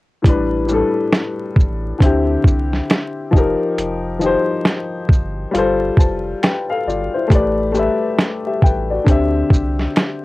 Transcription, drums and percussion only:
0.24 kick, closed hi-hat
0.68 shaker
1.12 snare, closed hi-hat
1.56 kick, shaker
2.01 kick, closed hi-hat
2.44 kick, shaker
2.73 snare
2.90 snare, closed hi-hat
3.33 kick, shaker
3.78 closed hi-hat
4.21 shaker
4.65 snare, closed hi-hat
5.09 kick, shaker
5.55 closed hi-hat
5.97 kick, shaker
6.43 snare, closed hi-hat
6.89 shaker
7.30 kick, closed hi-hat
7.75 shaker
8.19 snare, closed hi-hat
8.62 kick, shaker
9.07 kick, closed hi-hat
9.50 kick, shaker
9.79 snare
9.96 snare, closed hi-hat

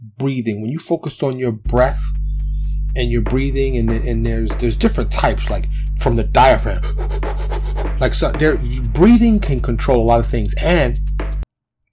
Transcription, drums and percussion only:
1.65 shaker
1.90 shaker
2.02 shaker
2.15 shaker
2.39 shaker
2.52 shaker
2.64 shaker
2.89 shaker
3.01 shaker
3.14 shaker
3.26 snare
3.38 shaker
3.51 shaker
3.63 shaker
3.88 snare, shaker
4.01 shaker
4.13 shaker
4.25 closed hi-hat
4.38 shaker
4.50 snare
4.62 shaker
4.87 shaker
5.00 shaker
5.12 shaker
5.37 shaker
5.49 closed hi-hat, shaker
5.61 shaker
5.86 shaker
5.99 shaker
6.11 shaker
6.36 shaker
6.49 shaker
6.61 shaker
6.85 shaker
6.98 shaker
7.10 shaker
7.23 snare
7.35 shaker
7.47 shaker
7.60 shaker
7.84 snare, shaker
7.97 shaker
8.09 shaker
8.22 closed hi-hat
8.34 snare, shaker
8.47 snare, shaker
8.59 shaker
8.84 shaker
8.96 shaker
9.09 shaker
9.33 shaker
9.46 closed hi-hat, shaker
9.58 shaker
9.83 shaker
9.96 shaker
10.08 shaker
10.32 shaker
10.45 shaker
10.57 shaker
10.82 shaker
10.95 shaker
11.07 shaker
11.20 snare
11.32 shaker

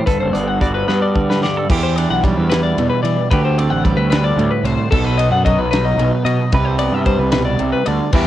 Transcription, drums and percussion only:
0.07 kick, closed hi-hat
0.35 closed hi-hat
0.61 kick, closed hi-hat
0.89 snare
1.16 kick
1.31 snare
1.44 snare
1.70 kick, crash
1.98 ride
2.24 kick, ride
2.52 snare, ride
2.78 ride
3.05 ride
3.31 kick, ride
3.59 ride
3.85 kick, ride
4.12 snare, ride
4.39 ride
4.65 ride
4.92 kick, crash
5.19 ride
5.46 kick, ride
5.73 snare, ride
5.99 ride
6.26 ride
6.52 kick, ride
6.79 ride
7.06 kick, ride
7.32 snare, ride
7.59 ride
7.86 ride
8.13 kick, crash

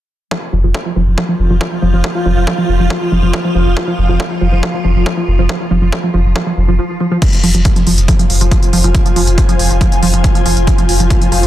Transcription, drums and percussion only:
0.31 kick
0.74 kick
1.18 kick
1.61 kick
2.04 kick
2.47 kick
2.90 kick
3.33 kick
3.77 kick
4.20 kick
4.63 kick
5.06 kick
5.49 kick
5.92 kick
6.36 kick
7.22 kick, closed hi-hat, crash
7.33 closed hi-hat
7.43 open hi-hat
7.55 closed hi-hat
7.65 kick, closed hi-hat
7.76 closed hi-hat
7.87 open hi-hat
7.98 closed hi-hat
8.08 kick, closed hi-hat
8.19 closed hi-hat
8.30 open hi-hat
8.41 closed hi-hat
8.51 kick, closed hi-hat
8.63 closed hi-hat
8.73 open hi-hat
8.84 closed hi-hat
8.95 kick, closed hi-hat
9.06 closed hi-hat
9.16 open hi-hat
9.27 closed hi-hat
9.38 kick, closed hi-hat
9.49 closed hi-hat
9.59 open hi-hat
9.70 closed hi-hat
9.81 kick, closed hi-hat
9.92 closed hi-hat
10.03 open hi-hat
10.14 closed hi-hat
10.24 kick, closed hi-hat
10.35 closed hi-hat
10.46 open hi-hat
10.57 closed hi-hat
10.67 kick, closed hi-hat
10.78 closed hi-hat
10.89 open hi-hat
11.00 closed hi-hat
11.10 kick, closed hi-hat
11.21 closed hi-hat
11.32 open hi-hat
11.43 closed hi-hat

